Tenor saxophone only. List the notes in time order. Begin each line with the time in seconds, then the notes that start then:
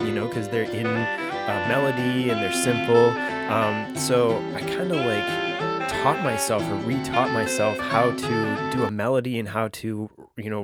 Already playing: B3
0.84 B3
0.96 D4
1.17 E4
1.30 G4
1.50 D4
2.29 F4
2.94 A4
3.16 D4
3.29 A3
3.50 C4
3.61 D4
4.93 F4
5.60 A4
5.80 C4
5.92 A3
6.13 C4
6.25 C#4
7.14 F4
7.24 A4
7.46 C5
7.79 D5
7.90 D5
8.23 A4
8.44 D4
8.56 A4
8.77 A4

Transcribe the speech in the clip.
you know, cause they're in uh, melody and they're simple. Um, so I kind of like, taught myself or retaught myself how to do a melody and how to you know